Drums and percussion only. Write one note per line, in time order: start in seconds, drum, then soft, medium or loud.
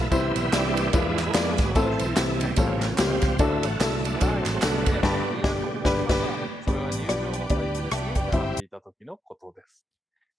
0.12 kick loud
0.12 ride medium
0.12 tambourine medium
0.36 ride medium
0.36 tambourine medium
0.53 snare loud
0.53 clap loud
0.53 ride medium
0.53 tambourine loud
0.77 ride medium
0.77 tambourine soft
0.93 kick loud
0.93 ride medium
0.93 tambourine medium
1.18 clap medium
1.18 ride medium
1.18 tambourine medium
1.34 snare loud
1.34 clap loud
1.34 ride medium
1.34 tambourine medium
1.58 kick loud
1.58 snare soft
1.58 ride medium
1.58 tambourine soft
1.75 kick loud
1.75 ride medium
1.75 tambourine medium
1.99 ride medium
1.99 tambourine medium
2.17 snare loud
2.17 clap loud
2.17 ride medium
2.17 tambourine loud
2.40 ride medium
2.40 tambourine soft
2.56 kick loud
2.56 ride medium
2.56 tambourine medium
2.82 snare soft
2.82 clap medium
2.82 ride medium
2.82 tambourine soft
2.98 snare loud
2.98 clap medium
2.98 ride medium
2.98 tambourine loud
3.22 kick loud
3.22 snare soft
3.22 ride medium
3.22 tambourine medium
3.38 kick loud
3.38 ride medium
3.38 tambourine medium
3.63 ride medium
3.63 tambourine medium
3.81 snare loud
3.81 clap loud
3.81 ride medium
3.81 tambourine loud
4.04 ride medium
4.04 tambourine medium
4.21 kick loud
4.21 ride medium
4.21 tambourine medium
4.46 snare soft
4.46 clap medium
4.46 ride medium
4.46 tambourine soft
4.62 snare loud
4.62 clap medium
4.62 ride medium
4.62 tambourine loud
4.86 kick medium
4.86 ride medium
4.86 tambourine medium
5.03 kick loud
5.03 snare loud
5.03 crash medium
5.44 kick loud
5.44 snare loud
5.85 kick medium
5.85 snare medium
6.09 kick loud
6.09 snare loud
6.09 crash medium
6.68 kick medium
6.68 closed hi-hat medium
6.92 closed hi-hat medium
7.09 cross-stick medium
7.09 closed hi-hat medium
7.33 closed hi-hat medium
7.50 kick medium
7.50 closed hi-hat medium
7.75 closed hi-hat medium
7.91 cross-stick loud
7.91 closed hi-hat medium
8.15 kick medium
8.15 cross-stick soft
8.15 closed hi-hat medium
8.32 kick medium
8.32 closed hi-hat medium
8.57 closed hi-hat medium